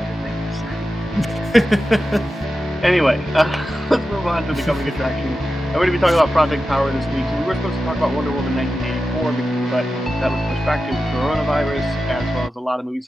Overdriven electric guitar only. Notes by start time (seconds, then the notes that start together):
Already playing: A2 E3 A3 C#4 E4
0.28 A2 E3 A3 C#4 E4
0.71 A2 E3 A3 C#4 E4
1.13 A2 E3 A3 C#4 E4
1.55 A2 E3 A3 C#4 E4
1.98 A2 E3 A3 C#4 E4
2.41 D3 F#3 A3 D4
2.84 D3 F#3 A3 D4
3.26 D3 F#3 A3 D4
3.69 D3 F#3 A3 D4
4.11 D3 F#3 A3 D4
4.55 D3 F#3 A3 D4
4.96 C#3 E3 A3 E4
5.40 C#3 E3 A3 E4
5.82 C#3 E3 A3 E4
6.25 C#3 E3 A3 E4
6.68 C#3 E3 A3 E4
7.10 C#3 E3 A3 E4
7.52 B2 F#3 B3 D4
7.94 B2 F#3 B3 D4
8.37 B2 F#3 B3 D4
8.80 B2 F#3 B3 D4
9.22 B2 F#3 B3 D4
9.65 B2 F#3 B3 D4
10.08 A2 E3 A3 C#4 E4
10.49 A3 C#4 E4
10.92 E3 A3 C#4 E4
11.34 A3 C#4 E4
11.76 E3 A3 C#4 E4
12.18 A3 C#4 E4